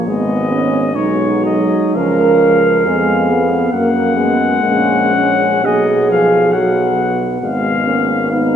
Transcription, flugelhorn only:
0.07 D#5
0.96 C#5
1.45 D#5
1.96 F5
3.72 F#5
5.65 D#5
6.11 F5
6.52 F#5
7.42 F5
8.31 F5

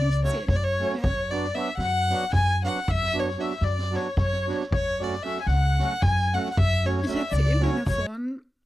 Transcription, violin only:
Already playing: D5
0.24 C#5
0.49 C#5
0.56 D5
0.64 C#5
1.01 C#5
1.31 D5
1.55 E5
1.78 F#5
2.34 G#5
2.65 F#5
2.91 E5
3.19 C#5
3.41 E5
3.64 D5
3.95 C#5
4.19 C#5
4.75 C#5
5.03 D5
5.23 E5
5.41 G#5
5.47 F#5
6.02 G#5
6.34 F#5
6.52 F#5
6.58 E5
6.86 C#5
7.09 E5
7.33 D5
7.63 C#5
7.88 C#5

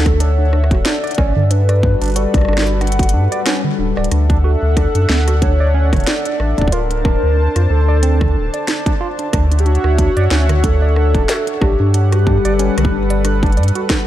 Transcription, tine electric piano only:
0.06 D4
0.20 D4
0.39 D4
0.53 D4
0.71 F#4
0.86 D4
1.04 D5
1.18 C#4
1.36 D3
1.51 D4
1.69 D5
1.83 D4
2.02 D4
2.16 F#4
2.34 D4
2.49 D4
2.67 D4
2.81 D4
2.99 F#4
3.14 D4
3.32 D5
3.46 C#4
3.65 D3
3.79 D4
3.97 D5
4.12 D4
4.30 D4
4.44 F#4
4.62 D4
4.77 D4
4.95 D4
5.09 D4
5.28 F#4
5.42 D4
5.60 D5
5.75 C#4
5.93 D3
6.07 D4
6.25 D5
6.40 D4
6.58 D4
6.72 F4
6.91 D4
7.05 D4
7.23 D4
7.38 D4
7.56 F4
7.70 D4
7.88 D5
8.03 C4
8.21 D3
8.35 D4
8.54 D5
8.68 D4
8.86 D4
9.01 F4
9.19 D4
9.33 D4
9.52 D4
9.66 D4
9.84 F#4
9.99 D4
10.17 D5
10.31 C#4
10.49 D3
10.64 D4
10.82 D5
10.96 D4
11.15 D4
11.29 F#4
11.47 D4
11.62 D4
11.80 D4
11.94 D4
12.12 F#4
12.27 D4
12.45 D5
12.59 C#4
12.78 D3
12.92 D4
13.10 D5
13.25 D4
13.43 D4
13.57 D5
13.76 F#4
13.90 A4

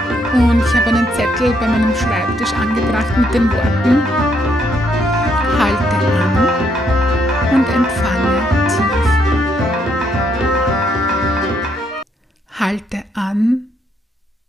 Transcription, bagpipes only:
0.07 C5 F5
0.23 D5 F5
0.38 A#4
0.49 C5 D5
0.61 F5
0.65 D5
0.92 A4
1.07 A#4
1.18 C5
1.33 A4
1.46 G4
1.60 A#4
1.69 C5 D5
1.83 C5 D5
2.00 G4
3.09 G3
3.24 A#3
3.33 C4 D4
3.51 A3
3.64 G3
3.76 A#3 C4
3.92 C4
4.06 D#4
4.19 D4
4.34 C4
4.46 D4
4.68 F4
4.72 D4
4.84 D#4 F4
4.99 F4
5.23 D#4 G4
5.41 C4
5.54 D4
5.65 F4 G4
5.81 D#4
6.08 D4
6.25 D4 F4
6.36 C4
6.58 D4
6.62 A3
6.71 A#3
6.80 A3
6.89 C4
7.11 C4 D4
7.27 D4 F4
7.38 F4
7.42 A3
7.53 A#3 C4
7.69 C4
7.79 D4
7.83 A3
7.94 G3 A3
8.12 A#3
8.24 C4
8.35 D#4 F4
8.51 D4
8.78 G4
8.92 A#4
9.01 C5
9.05 A4
9.20 G4
9.28 D4 A4
9.59 A3
9.73 A#3
9.86 C4
10.00 A3
10.13 G3
10.37 C4 D4
10.64 G3 D4
11.77 A#4

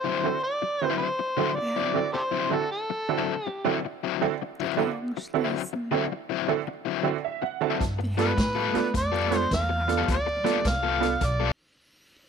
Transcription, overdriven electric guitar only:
0.04 D3 F#3 C4 E4
0.62 muted overdriven electric guitar stroke
0.90 D3 F#3 C4 E4
1.19 muted overdriven electric guitar stroke
1.37 D3 F#3 C4 E4
1.57 muted overdriven electric guitar stroke
1.76 D3 F#3 C4 E4
2.14 muted overdriven electric guitar stroke
2.31 D3 F#3 C4 E4
2.90 muted overdriven electric guitar stroke
3.18 D3 F#3 C4 E4
3.47 muted overdriven electric guitar stroke
3.65 D3 F#3 C4 E4
3.85 muted overdriven electric guitar stroke
4.03 D3 F#3 C4 E4
4.42 muted overdriven electric guitar stroke
4.60 D3 F#3 C4 E4
5.17 muted overdriven electric guitar stroke
5.45 D3 F#3 C4 E4
5.73 muted overdriven electric guitar stroke
5.91 D3 F#3 C4 E4
6.12 muted overdriven electric guitar stroke
6.30 D3 F#3 C4 E4
6.68 muted overdriven electric guitar stroke
6.85 D3 F#3 C4 E4
7.42 muted overdriven electric guitar stroke
7.70 D3 F#3 C4 E4
7.99 muted overdriven electric guitar stroke
8.17 G3 B3 F4 A4
8.37 muted overdriven electric guitar stroke
8.55 G3 B3 F4 A4
8.94 muted overdriven electric guitar stroke
9.12 G3 B3 F4 A4
9.69 muted overdriven electric guitar stroke
9.98 G3 B3 F4 A4
10.26 muted overdriven electric guitar stroke
10.44 G3 B3 F4 A4
10.65 muted overdriven electric guitar stroke
10.83 G3 B3 F4 A4
11.21 muted overdriven electric guitar stroke
11.40 G3 B3 F4 A4

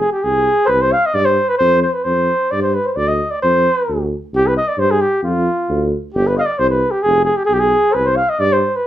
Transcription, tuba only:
0.24 C2
0.68 C2
1.14 G2
1.60 F2
2.05 F2
2.53 G2
2.96 D2
3.43 F2
3.89 D2
4.33 C2
4.78 G2
5.22 F2
5.70 D2
6.15 G1
6.59 C2
7.05 F1
7.49 B1
7.95 C2
8.39 G2

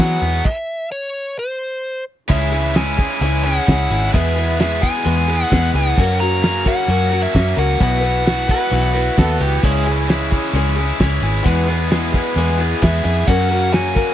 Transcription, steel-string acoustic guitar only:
0.00 E3 F#3 B3 E4 G#4
0.21 B3 E4 G#4
2.28 C#3 G#3 C#4 E4 G#4
2.52 C#4 E4 G#4
2.75 G#3 C#4 E4 G#4
2.98 C#4 E4 G#4
3.22 C#3 G#3 C#4 E4 G#4
3.46 C#4 E4 G#4
3.69 G#3 C#4 E4 G#4
3.90 C#4 E4 G#4
4.14 E3 G#3 B3 E4 G#4
4.36 B3 E4 G#4
4.58 G#3 B3 E4 G#4
4.81 B3 E4 G#4
5.04 E3 G#3 B3 E4 G#4
5.28 B3 E4 G#4
5.50 G#3 B3 E4 G#4
5.75 B3 E4 G#4
5.98 F#3 C#4 F#4 A#4
6.20 C#4 F#4 A#4
6.43 F#3 C#4 F#4 A#4
6.64 C#4 F#4 A#4
6.88 F#3 C#4 F#4 A#4
7.11 C#4 F#4 A#4
7.33 F#3 C#4 F#4 A#4
7.56 C#4 F#4 A#4
7.79 B2 E3 F#3 B3 E4 B4
8.01 F#3 B3 E4 B4
8.25 F#3 B3 E4 B4
8.47 F#3 B3 E4 B4
8.71 B2 E3 F#3 B3 E4 B4
8.95 F#3 B3 E4 B4
9.17 F#3 B3 E4 B4
9.40 F#3 B3 E4 B4
9.63 C#3 G#3 C#4 E4 G#4
9.87 C#4 E4 G#4
10.07 G#3 C#4 E4 G#4
10.31 C#4 E4 G#4
10.54 C#3 G#3 C#4 E4 G#4
10.77 C#4 E4 G#4
11.00 G#3 C#4 E4 G#4
11.23 C#4 E4 G#4
11.43 E3 G#3 B3 E4 G#4
11.67 B3 E4 G#4
11.90 G#3 B3 E4 G#4
12.12 B3 E4 G#4
12.37 E3 G#3 B3 E4 G#4
12.59 B3 E4 G#4
12.82 G#3 B3 E4 G#4
13.03 B3 E4 G#4
13.28 F#3 C#4 F#4 A#4
13.50 C#4 F#4 A#4
13.71 F#3 C#4 F#4 A#4
13.95 C#4 F#4 A#4

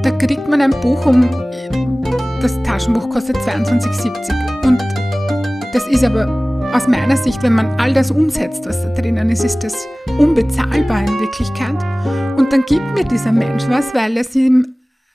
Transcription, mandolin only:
Already playing: D#5
0.72 D5
1.02 D#5
1.13 D5
1.22 C5
1.32 D5
1.73 C5
2.05 A4
2.12 B4
2.19 A4
3.35 C5
3.51 D5
3.67 F5
3.83 D#5
3.98 D5
4.15 F5
4.30 G5
4.48 D#5
4.63 F5
4.79 G5
4.96 F5
5.12 D5
5.29 F5
5.44 G5
5.61 F5
5.76 D#5
5.94 D#5
9.73 C5
10.08 A#4
10.74 G#4
11.07 C#5

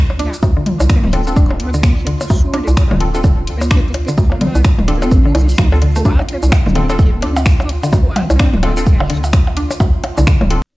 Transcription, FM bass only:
Already playing: D2
0.43 D2
0.80 C2
1.04 D1
1.60 D2
2.30 D2
2.68 C2
2.91 D1
3.47 D2
4.18 D2
4.55 C2
4.79 D1
5.11 A1
5.35 C2
5.58 D2
6.05 D2
6.43 C2
6.66 D1
7.22 D2
7.93 D2
8.30 C2
8.54 D1
9.10 D2
9.80 D2
10.18 C2
10.41 D1

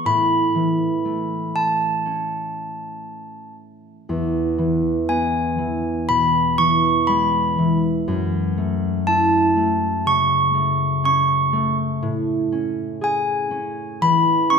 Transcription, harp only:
Already playing: B3 G#4
0.05 A2
0.55 E3
1.05 A3
2.06 C#4
4.09 E2
4.58 E3
5.09 B3
5.58 E3
6.09 B2
6.58 E3
7.08 G#3
7.58 E3
8.08 F#2
8.58 A3
9.07 E4
9.57 A3
10.05 C#3
10.54 A3
11.04 C#4
11.53 A3
12.02 A2
12.52 C#4
13.01 G#4
13.51 C#4
14.01 E3
14.51 C#4

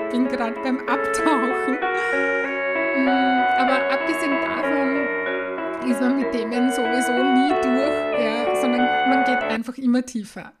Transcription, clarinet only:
Already playing: A4
0.87 A4
1.73 B4
1.81 A#4
2.45 C#5
3.08 F#5
3.69 C#5
4.64 A#4
6.53 F#5
7.49 E5
8.13 D5
8.78 F#5
9.41 E5

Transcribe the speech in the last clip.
bin gerade beim Abtauchen. Mm, aber abgesehen davon ist man mit Themen sowieso nie durch, ja, sondern man geht einfach immer tiefer.